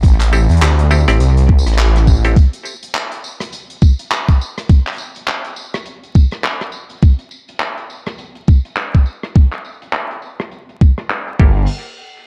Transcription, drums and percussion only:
0.03 kick, closed hi-hat, tambourine
0.20 clap, closed hi-hat, tambourine
0.33 tambourine
0.49 closed hi-hat, tambourine
0.51 closed hi-hat
0.57 closed hi-hat
0.62 clap, closed hi-hat, tambourine
0.79 closed hi-hat, tambourine
0.91 tambourine
1.08 cross-stick, closed hi-hat, tambourine
1.20 closed hi-hat, tambourine
1.37 closed hi-hat, tambourine
1.49 kick
1.59 tambourine
1.66 cross-stick, closed hi-hat, tambourine
1.73 cross-stick
1.78 cross-stick, clap, closed hi-hat, tambourine
1.87 cross-stick
1.96 cross-stick, closed hi-hat, tambourine
2.07 kick, tambourine
2.24 closed hi-hat, tambourine
2.36 kick, closed hi-hat, tambourine
2.53 closed hi-hat, tambourine
2.65 tambourine
2.83 closed hi-hat, tambourine
2.95 clap, closed hi-hat
3.11 closed hi-hat, tambourine
3.24 tambourine
3.40 cross-stick, closed hi-hat, tambourine
3.52 closed hi-hat, tambourine
3.70 closed hi-hat, tambourine
3.82 kick, tambourine
3.99 closed hi-hat, tambourine
4.11 clap, closed hi-hat, tambourine
4.28 kick, closed hi-hat, tambourine
4.41 tambourine
4.57 cross-stick, closed hi-hat, tambourine
4.69 kick, closed hi-hat, tambourine
4.86 clap, closed hi-hat, tambourine
4.89 closed hi-hat
4.93 closed hi-hat
4.95 closed hi-hat
4.96 closed hi-hat, tambourine
5.15 closed hi-hat, tambourine
5.27 clap, closed hi-hat, tambourine
5.44 closed hi-hat, tambourine
5.56 tambourine
5.74 cross-stick, closed hi-hat, tambourine
5.86 closed hi-hat, tambourine
6.03 closed hi-hat, tambourine
6.15 kick, tambourine
6.31 cross-stick, closed hi-hat, tambourine
6.44 clap, tambourine
6.61 cross-stick, closed hi-hat, tambourine
6.72 tambourine
6.89 closed hi-hat, tambourine
7.02 kick, closed hi-hat, tambourine
7.19 closed hi-hat, tambourine
7.31 tambourine
7.48 closed hi-hat, tambourine
7.60 clap, closed hi-hat, tambourine
7.78 closed hi-hat, tambourine
7.90 tambourine
8.06 cross-stick, closed hi-hat, tambourine
8.18 closed hi-hat, tambourine
8.35 closed hi-hat, tambourine
8.47 kick, tambourine
8.65 closed hi-hat, tambourine
8.76 clap, closed hi-hat, tambourine
8.94 kick, closed hi-hat, tambourine
9.06 tambourine
9.23 cross-stick, closed hi-hat, tambourine
9.35 kick, closed hi-hat, tambourine
9.52 clap, closed hi-hat, tambourine
9.65 tambourine
9.82 closed hi-hat, tambourine
9.92 clap, closed hi-hat, tambourine
10.11 closed hi-hat, tambourine
10.22 tambourine
10.40 cross-stick, closed hi-hat, tambourine
10.52 closed hi-hat, tambourine
10.69 closed hi-hat, tambourine
10.81 kick, tambourine
10.98 cross-stick, closed hi-hat, tambourine
11.10 clap, closed hi-hat, tambourine
11.27 closed hi-hat, tambourine
11.39 kick, crash

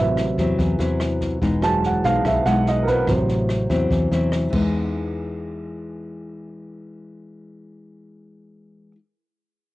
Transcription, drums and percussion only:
0.17 cross-stick, snare
0.38 kick, snare
0.59 kick, snare
0.79 snare
1.00 cross-stick, snare
1.21 kick, snare
1.42 kick, snare
1.62 cross-stick, snare
1.83 snare
2.04 kick, snare
2.25 kick, cross-stick, snare
2.46 snare
2.66 snare
2.87 kick, snare
3.07 kick, cross-stick, snare
3.29 snare
3.49 cross-stick, snare
3.70 kick, snare
3.91 kick, snare
4.12 snare
4.32 cross-stick, snare
4.53 kick, crash

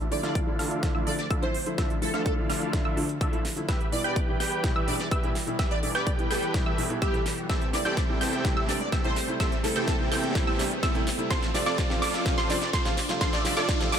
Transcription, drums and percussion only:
0.12 open hi-hat
0.24 snare, closed hi-hat
0.35 kick, closed hi-hat
0.59 snare, open hi-hat
0.71 closed hi-hat
0.83 kick, snare, closed hi-hat
1.07 open hi-hat
1.19 snare, closed hi-hat
1.31 kick, closed hi-hat
1.43 closed hi-hat
1.54 open hi-hat
1.66 closed hi-hat
1.78 kick, snare, closed hi-hat
1.90 closed hi-hat
2.02 open hi-hat
2.14 snare, closed hi-hat
2.26 kick, closed hi-hat
2.50 snare, open hi-hat
2.62 closed hi-hat
2.73 kick, snare, closed hi-hat
2.97 open hi-hat
3.09 closed hi-hat
3.21 kick, closed hi-hat
3.33 closed hi-hat
3.45 snare, open hi-hat
3.57 closed hi-hat
3.69 kick, snare, closed hi-hat
3.81 closed hi-hat
3.92 open hi-hat
4.04 closed hi-hat
4.16 kick, closed hi-hat
4.40 snare, open hi-hat
4.52 closed hi-hat
4.64 kick, snare, closed hi-hat
4.88 open hi-hat
5.00 snare, closed hi-hat
5.11 kick, closed hi-hat
5.23 closed hi-hat
5.35 snare, open hi-hat
5.47 closed hi-hat
5.59 kick, snare, closed hi-hat
5.71 closed hi-hat
5.83 open hi-hat
5.95 snare, closed hi-hat
6.07 kick, closed hi-hat
6.19 closed hi-hat
6.31 snare, open hi-hat
6.42 closed hi-hat
6.54 kick, snare, closed hi-hat
6.78 open hi-hat
6.90 closed hi-hat
7.02 kick, closed hi-hat
7.14 closed hi-hat
7.26 snare, open hi-hat
7.38 closed hi-hat
7.50 kick, snare, closed hi-hat
7.61 closed hi-hat
7.73 snare, open hi-hat
7.85 closed hi-hat
7.97 kick, snare, closed hi-hat
8.21 snare, open hi-hat
8.33 closed hi-hat
8.45 kick, snare, closed hi-hat
8.69 snare, open hi-hat
8.81 closed hi-hat
8.92 kick, snare, closed hi-hat
9.04 closed hi-hat
9.16 snare, open hi-hat
9.28 closed hi-hat
9.40 kick, snare, closed hi-hat
9.52 closed hi-hat
9.64 snare, open hi-hat
9.76 closed hi-hat
9.88 kick, snare, closed hi-hat
10.12 snare, open hi-hat
10.24 closed hi-hat
10.35 kick, snare, closed hi-hat
10.59 snare, open hi-hat
10.71 closed hi-hat
10.83 kick, snare, closed hi-hat
10.95 closed hi-hat
11.07 snare, open hi-hat
11.19 closed hi-hat
11.31 kick, snare, closed hi-hat
11.43 snare, closed hi-hat
11.54 snare, open hi-hat
11.66 snare, closed hi-hat
11.78 kick, snare, closed hi-hat
11.90 snare
12.02 snare, open hi-hat
12.14 snare, closed hi-hat
12.26 kick, snare, closed hi-hat
12.38 snare
12.50 snare, open hi-hat
12.62 snare, closed hi-hat
12.73 kick, snare, closed hi-hat
12.85 snare, closed hi-hat
12.97 snare, open hi-hat
13.09 snare, closed hi-hat
13.21 kick, snare, closed hi-hat
13.33 snare, closed hi-hat
13.45 snare, open hi-hat
13.57 snare, closed hi-hat
13.69 kick, snare, closed hi-hat
13.81 snare, closed hi-hat
13.92 snare, open hi-hat

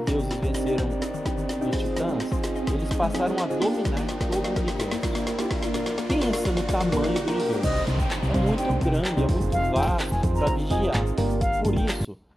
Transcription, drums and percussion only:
0.07 kick, snare, closed hi-hat, shaker
0.19 shaker
0.31 snare, closed hi-hat, shaker
0.43 kick, shaker
0.54 snare, closed hi-hat, shaker
0.67 shaker
0.78 kick, snare, closed hi-hat, shaker
0.90 shaker
1.02 snare, closed hi-hat, shaker
1.14 shaker
1.26 kick, snare, closed hi-hat, shaker
1.38 shaker
1.49 snare, closed hi-hat, shaker
1.62 shaker
1.73 kick, snare, open hi-hat
1.85 shaker
1.97 snare, closed hi-hat, shaker
2.08 shaker
2.20 snare, closed hi-hat, shaker
2.32 kick, shaker
2.44 snare, closed hi-hat, shaker
2.56 shaker
2.67 kick, snare, closed hi-hat, shaker
2.79 shaker
2.91 kick, snare, closed hi-hat, shaker
3.03 shaker
3.14 snare, closed hi-hat, shaker
3.27 shaker
3.38 snare, closed hi-hat, shaker
3.50 shaker
3.62 snare, open hi-hat
3.74 shaker
3.85 kick, snare, closed hi-hat, shaker
3.97 snare, shaker
4.08 snare, closed hi-hat, shaker
4.21 kick, snare, shaker
4.32 snare, closed hi-hat, shaker
4.44 snare, shaker
4.56 kick, snare, closed hi-hat, shaker
4.68 snare, shaker
4.80 snare, closed hi-hat, shaker
4.91 snare, shaker
5.03 kick, snare, closed hi-hat, shaker
5.15 snare, shaker
5.27 snare, closed hi-hat, shaker
5.39 snare, shaker
5.51 kick, snare, open hi-hat
5.63 snare, shaker
5.74 snare, closed hi-hat, shaker
5.86 snare, shaker
5.98 snare, closed hi-hat, shaker
6.10 kick, snare, shaker
6.21 snare, closed hi-hat, shaker
6.33 snare, shaker
6.45 kick, snare, closed hi-hat, shaker
6.57 snare, shaker
6.69 kick, snare, closed hi-hat, shaker
6.80 snare, closed hi-hat, shaker
6.92 kick, snare, closed hi-hat, shaker
7.04 snare, closed hi-hat, shaker
7.16 snare, closed hi-hat, shaker
7.28 snare, shaker
7.40 open hi-hat
7.52 shaker
7.63 kick, closed hi-hat, crash, shaker
7.75 shaker
7.87 closed hi-hat, shaker
7.99 kick, shaker
8.10 snare, clap, closed hi-hat, shaker
8.23 shaker
8.34 kick, closed hi-hat, shaker
8.46 shaker
8.58 closed hi-hat, shaker
8.70 shaker
8.81 kick, closed hi-hat, shaker
8.94 shaker
9.05 snare, clap, closed hi-hat, shaker
9.18 shaker
9.29 kick, open hi-hat, shaker
9.41 shaker
9.52 closed hi-hat, shaker
9.64 shaker
9.76 closed hi-hat, shaker
9.88 kick, shaker
9.99 snare, clap, closed hi-hat, shaker
10.11 shaker
10.23 kick, closed hi-hat, shaker
10.35 shaker
10.47 kick, closed hi-hat, shaker
10.59 shaker
10.70 closed hi-hat, shaker
10.83 shaker
10.94 snare, clap, closed hi-hat, shaker
11.06 shaker
11.18 open hi-hat, shaker
11.30 shaker
11.41 kick, closed hi-hat, shaker
11.53 shaker
11.65 closed hi-hat, shaker
11.77 kick, shaker
11.88 snare, clap, closed hi-hat, shaker
12.00 shaker

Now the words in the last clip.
deuses venceram dos titãs, eles passaram a dominar todo o universo. Pensa no tamanho do universo. É muito grande, é muito vasto para vigiar. Por isso,